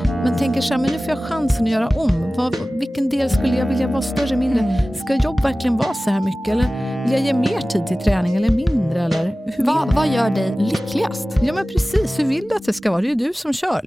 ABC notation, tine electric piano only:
X:1
M:4/4
L:1/8
Q:"Swing 16ths" 1/4=73
K:Cdor
V:1 name="Tine electric piano"
[F,B,CEAB]8 | [G,B,CEB]8 | [G,CEB]8 | [G,CEB]8 |]